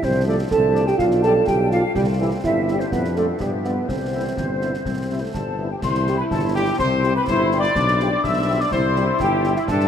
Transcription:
0.03 C2 F3 C4 D4 C5, concert bass drum, snare
0.27 F3 A3 D4 A4 D5
0.51 C2 A4 A5, concert bass drum, snare
0.75 F3 A3 D4 D5, snare
0.87 G4 G5, snare
0.98 B1 G3 F4 F5, concert bass drum, snare
1.11 snare
1.23 G3 D4 G4 A4 D5 A5, snare
1.47 B1 G4 G5, concert bass drum, snare
1.71 G3 D4 F4 G4 D5 F5, snare
1.95 C2 G3 C4 G4, concert bass drum, snare, crash
2.19 E3 G3 C4 E4 G4 E5
2.44 G1 G3 C4 E4 E5, concert bass drum, snare
2.68 G3 C4 G4 E5, snare
2.79 C4 C5, snare
2.91 F2 F3 B3 D4 B4, concert bass drum, snare
3.05 snare
3.16 A3 D4 F4 A4 D5, snare
3.40 G2 F3 G3 B3 G4, concert bass drum, snare
3.64 B3 D4 F4 B4 D5, snare
3.88 C2 E3 C4 C5, concert bass drum, snare
4.13 G3 C4 E4 E5
4.36 G1 E3, concert bass drum, snare
4.60 C3 G3 C4 E4 E5, snare
4.74 snare
4.85 C2 C4, concert bass drum, snare
5.10 G3 C4 E4 E5
5.21 A3
5.33 G1 G3 A4 A5, concert bass drum, snare
5.56 G3 B3 C4 E4 E5
5.70 G4 G5
5.82 C2 E4 C5 C6, concert bass drum, snare, crash
5.95 snare
6.07 G3 E4 G4, snare
6.18 B4 B5
6.30 G1 A4 A5, concert bass drum, snare
6.54 G3 E4 G4 G5
6.78 C2 C4 C5 C6, concert bass drum, snare
7.04 G3 E4 G4, snare
7.15 B4 B5
7.26 G1 E4 C5 C6, concert bass drum, snare
7.52 G3 E4 G4, snare
7.59 D5 D6
7.63 snare
7.75 B1 D4, concert bass drum, snare
7.88 snare
8.00 G3 F4 G4, snare
8.23 B1 E5 E6, concert bass drum, snare
8.49 G3 F4 G4
8.60 D5 D6
8.72 C2 E4 C5 C6, concert bass drum, snare
8.96 G3 E4 G4, snare
9.20 G1 G4 G5, concert bass drum, snare
9.44 G3 E4 G4, snare
9.56 E4 E5, snare
9.68 G2 D4 A4 A5, concert bass drum, snare, crash
9.80 snare

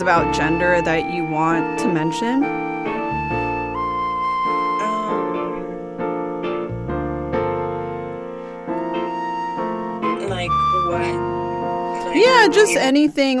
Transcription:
Already playing: G1 F3 A#3 C4 G4 C5 A#5
0.16 C2 E3 A#3 D4 A4 A5
0.87 G5
1.51 E3 A#3 D4 A4 A5
1.59 A#4
1.77 A#3 E4 A4 D5
1.96 A#5
2.40 E3 A#3 D4 A4 G5
2.85 A#3 E4 A4 D5 A5
3.11 D2
3.30 A#1 F3 A#3 D4 A4
3.75 C6
4.45 F3 A#3 D4 A4
5.08 F3 A#3 D4 A4
5.34 A#3 F4 A4 D5
5.98 F3 A#3 D4 A4
6.43 A#3 F4 A4 D5
6.69 A#1
6.88 D2 F3 A#3 D4 C5
7.33 G1 F3 A#3 C4 A4
8.67 F3 A#3 C4 E4 A#5
8.94 A#3 F4 A4 C5
9.57 F3 A3 A#3 C4
10.02 A#3 F4 A4 C5 C6
10.27 A#1
10.47 D2 D6
10.91 G1 F3 A3 C4 F4 A#5
10.98 A#3
11.61 F3 A#3 C4 F4
12.25 F3 A#3 C4 A4
12.33 A#4
12.51 A#3 F4 A4 C5

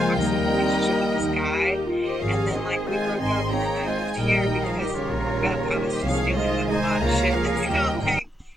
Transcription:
Already playing: C#3 F3 G#3 A#3 C#4 F4 A#4 C5 F5 G#5
0.00 F4
0.14 D#2 D#3 G3 A#3 D#4 A#4 D#5 G5
0.32 A#3
0.50 C4 D#4
0.85 A#3 D#4
1.18 D#2 D#3 D#4
1.34 A#3
1.51 D#4 G4
1.70 A#4
1.87 D#4 F4
2.03 D#3 G4 A#4 C5 D#5
2.20 G#1 G#2 D#3 F3 C4 G#4 C#5 F5
2.37 D#3
2.52 D#3 G#3 C4 D#4 G#4 C5 D#5
2.71 D#4
2.87 G#3 C4 D#4 F4 C5 D#5 G#5
3.04 D#4
3.19 G#1 G#2 C4 D#4 D#5 G#5 C6
3.35 D#3
3.51 G#3 A#3 C4 D#4 C#5 G5 A#5
3.69 D#4
3.84 G#3 C4 D#4 F4 C5 D#5 G#5
4.01 D#4
4.16 A#1 A#2 D#3 G3 D#4 A#4 D#5 G5
4.32 A#3
4.48 G3 D#4
4.64 F3 D#4 G#4 C#5 F5
4.79 D#3 G3 D#4 G4 A#4 D#5
4.95 C#3 D#4 F4 A#4 C#5
5.10 A#1 A#2 A#4
5.25 A#3
5.42 G3 D#4
5.58 D#4
5.74 G3 D#4 G4 A#4
5.89 D#3 D#4 G4 C5 D#5
6.04 C2 C3 D#3 F3 G#3 G#4 C#5 F5
6.19 C4
6.36 D#3 G#3 D#4 F4 G#4 C5 D#5
6.69 G#3 D#4 G#4 C5 D#5 G#5
6.86 D#4
7.01 C#2 C#3 F3 A#3 F4 C#5 F5 A#5
7.17 A#3
7.33 F3 C#4 G#4 A#4 C#5 F5
7.51 F4
7.68 D#2 D#3 F3 G3 C#4 G4 A#4 D#5 G5
7.85 F4 A#4
8.00 G#1 G#2 G3 D#4 A#4 D#5 G5
8.06 D#3 C4

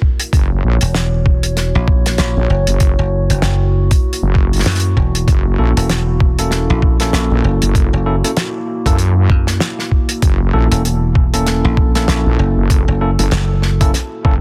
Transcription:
Already playing: A#3 E4 F#4 A#4
0.02 kick
0.20 closed hi-hat
0.32 F#1 C#5, kick, closed hi-hat
0.64 A#1
0.81 E1, closed hi-hat
0.95 snare, closed hi-hat
1.26 kick
1.43 closed hi-hat
1.57 snare, closed hi-hat
1.75 A#1
1.88 kick
2.06 snare, closed hi-hat
2.18 A#1, snare, closed hi-hat
2.37 A#1
2.50 F#1
2.67 F#1, closed hi-hat
2.80 kick, closed hi-hat
2.99 F#1
3.30 F#1, closed hi-hat
3.42 F#1, snare, closed hi-hat
3.91 kick, closed hi-hat
4.13 closed hi-hat
4.22 F#1
4.35 kick
4.53 closed hi-hat
4.56 snare, closed hi-hat
4.59 closed hi-hat
4.63 closed hi-hat
4.66 F#2, snare, closed hi-hat
4.71 closed hi-hat
4.75 snare, closed hi-hat
4.80 closed hi-hat
4.97 E1, kick
5.15 closed hi-hat
5.28 F#1, kick, closed hi-hat
5.59 A#1 A#3 C#4 E4 A4
5.77 E1 A#3 C#4 E4 A4, closed hi-hat
5.89 snare, closed hi-hat
6.20 kick
6.39 A#3 C#4 E4 A4, closed hi-hat
6.51 snare, closed hi-hat
6.70 A#1
6.82 kick
7.00 A#3 C#4 E4 A4, snare, closed hi-hat
7.13 A#1, snare, closed hi-hat
7.31 A#1
7.44 F#1
7.62 F#1, closed hi-hat
7.75 kick, closed hi-hat
7.93 F#1
8.06 A#3 C#4 E4 A4
8.24 A#3 C#4 E4 A4, closed hi-hat
8.37 snare, closed hi-hat
8.86 F#2 A#3 C#4 E4 A4, kick, closed hi-hat
8.99 closed hi-hat
9.30 F#2, kick
9.47 snare, closed hi-hat
9.60 snare, closed hi-hat
9.79 snare
9.91 kick
10.09 closed hi-hat
10.22 F#1 A4, kick, closed hi-hat
10.53 A#1 A#3 C#4 E4 A4
10.71 E1 A#3 C#4 E4 A4, closed hi-hat
10.85 closed hi-hat
11.15 kick
11.34 A#3 C#4 E4 A4, closed hi-hat
11.47 snare, closed hi-hat
11.64 A#1
11.77 kick
11.95 A#3 C#4 E4 A4, snare, closed hi-hat
12.08 A#1, snare, closed hi-hat
12.26 A#1
12.39 F#1
12.57 F#1
12.70 kick, closed hi-hat
12.88 F#1
13.01 A#3 C#4 E4 A4
13.19 F#1 A#3 C#4 E4 A4, closed hi-hat
13.31 F#1, snare, closed hi-hat
13.62 snare
13.81 A#3 C#4 E4 A4, kick, closed hi-hat
13.94 snare, closed hi-hat
14.25 F#1 A#3 C#4 E4 A4, kick

